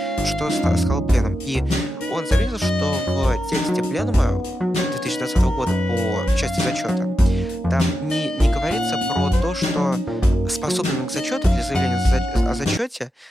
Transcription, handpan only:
0.00 0.39 C#4 medium
0.48 0.74 D#4 medium
0.78 1.05 C#4 medium
1.09 1.61 A#3 medium
1.70 1.96 C#4 medium
2.01 2.52 D#4 medium
2.62 2.88 C#4 medium
2.92 3.44 C#4 medium
3.54 3.79 D#4 medium
3.84 4.10 C#4 medium
4.14 4.66 B3 medium
4.75 5.01 C#4 medium
5.06 5.58 D#4 medium
5.67 5.93 C#4 medium
5.97 6.48 C#4 medium
6.58 6.84 D#4 medium
6.89 7.15 C#4 medium
7.19 7.70 A#3 medium
7.79 8.05 C#4 medium
8.10 8.61 D#4 medium
8.71 8.97 C#4 medium
9.01 9.53 C#4 medium
9.62 9.88 D#4 medium
9.92 10.18 C#4 medium
10.22 10.74 A#3 medium
10.83 11.09 C#4 medium
11.14 11.65 D#4 medium
11.75 12.01 C#4 medium
12.05 12.57 C#4 medium
12.66 12.77 D#4 medium

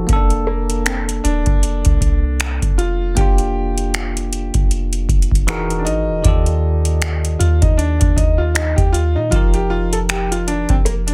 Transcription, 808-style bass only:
0.09 1.21 F1 loud
1.25 1.46 D#1 loud
1.47 1.84 F1 loud
1.86 2.60 C2 loud
2.62 3.15 F1 loud
3.17 4.51 F1 loud
4.55 5.07 F1 loud
5.09 5.88 E1 loud
5.86 6.10 G#1 loud
6.09 6.24 E1 medium
6.25 7.36 D#2 loud
7.40 7.62 D#2 loud
7.62 7.99 D#2 medium
8.02 8.75 D#2 loud
8.78 9.17 D#2 loud
9.16 9.31 A#2 medium
9.32 10.66 F1 loud
10.69 11.10 F1 loud
11.08 11.14 D#1 loud

